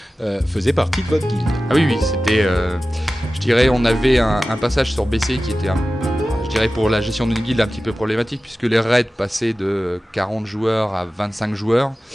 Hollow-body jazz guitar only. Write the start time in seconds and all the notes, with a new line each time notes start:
1.46 G#3 C4 D#4 F4 G4
1.71 G#3 C4 D#4
1.76 F4 G4
3.61 A#3 C#4 D#4 F4 G#4
3.86 A#3 C#4 D#4
3.91 F4 G#4
5.75 C4 C#4 D#4 G#4
6.01 C4 D#4
6.05 F4 G#4
7.89 A#3 C4 D4 F4 G#4
8.14 A#3 C4 D4
8.19 F4 G#4